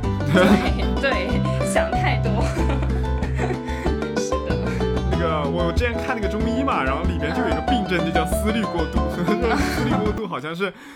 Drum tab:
RD |x-xxx-xxx-xxx-xx|x-xxx-xxx-xxx-xx|x-xxx-xxx-xxx-xx|x-xxx-xxx-xxx-xx|
SD |r-r-r-r-r-r-r--r|r-r-r-r-r-r-r--r|r-r-r-r-r-r-r--r|r-r-r-r-r-r-r--r|
BD |o--oo--oo--oo--o|o--oo--oo--oo--o|o--oo--oo--oo--o|o--oo--oo--oo--o|